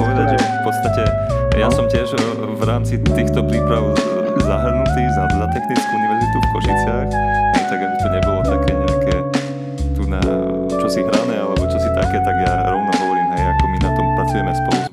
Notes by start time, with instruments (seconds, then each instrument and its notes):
Already playing: fingered electric bass A1, tine electric piano A2 A3 B3 G4 C#5, soft synth lead G5
0.38 soft synth lead F#5, snare, clap, closed hi-hat
0.83 fingered electric bass G1, soft synth lead E5, closed hi-hat
1.06 kick, closed hi-hat
1.29 fingered electric bass B1, soft synth lead C#5, closed hi-hat
1.52 kick
1.72 fingered electric bass A1, kick, closed hi-hat
1.95 kick, closed hi-hat
2.16 tine electric piano A2 A3 B3 G4 C#5, snare, clap, closed hi-hat
2.62 fingered electric bass A1, closed hi-hat
3.03 fingered electric bass D2, tine electric piano A3 D4 F#4, kick, closed hi-hat
3.08 tine electric piano G#3 C#5 E5
3.53 soft synth lead D5, closed hi-hat
3.76 soft synth lead C#5, closed hi-hat
3.95 snare, clap, closed hi-hat
4.40 fingered electric bass C#2, soft synth lead E5, kick, closed hi-hat
4.86 fingered electric bass D2, soft synth lead F#5, kick, closed hi-hat
5.30 fingered electric bass E2, kick, closed hi-hat
5.49 soft synth lead G5
5.55 soft synth lead G#5, closed hi-hat
5.76 snare, clap, closed hi-hat
6.21 fingered electric bass A1, soft synth lead A5, closed hi-hat
6.43 kick, closed hi-hat
6.62 fingered electric bass G#1, tine electric piano G#3 F#4 B4, kick, closed hi-hat
6.68 tine electric piano D5 F#5, soft synth lead A5
7.11 soft synth lead G#5, closed hi-hat
7.34 closed hi-hat
7.54 soft synth lead F#5, snare, clap, closed hi-hat
7.99 fingered electric bass F#1, soft synth lead E5, closed hi-hat
8.23 kick, closed hi-hat
8.41 fingered electric bass C#2, tine electric piano C#3 C#4, closed hi-hat
8.45 tine electric piano D4 B4, soft synth lead C#5
8.49 tine electric piano F5
8.68 kick
8.88 fingered electric bass B1, kick, closed hi-hat
9.12 kick
9.34 snare, clap, closed hi-hat
9.78 fingered electric bass C#2, closed hi-hat
10.02 closed hi-hat
10.20 fingered electric bass F#1, tine electric piano F#3 C#4 F#4, kick, closed hi-hat
10.25 tine electric piano A4 B4 E5
10.70 soft synth lead D5, closed hi-hat
10.94 soft synth lead C#5
11.13 snare, clap, closed hi-hat
11.56 fingered electric bass E1, soft synth lead E5, kick, closed hi-hat
11.83 closed hi-hat
12.02 fingered electric bass F#1, soft synth lead F#5, kick, closed hi-hat
12.47 fingered electric bass G#1, kick, closed hi-hat
12.74 soft synth lead G#5
12.93 snare, clap, closed hi-hat
13.37 fingered electric bass C#2, soft synth lead A5, closed hi-hat
13.60 kick
13.78 fingered electric bass C2, tine electric piano C3 A#3 D4, kick, closed hi-hat
13.83 tine electric piano A4 E5, soft synth lead A5
14.28 soft synth lead G5, closed hi-hat
14.71 soft synth lead F#5, snare, clap, closed hi-hat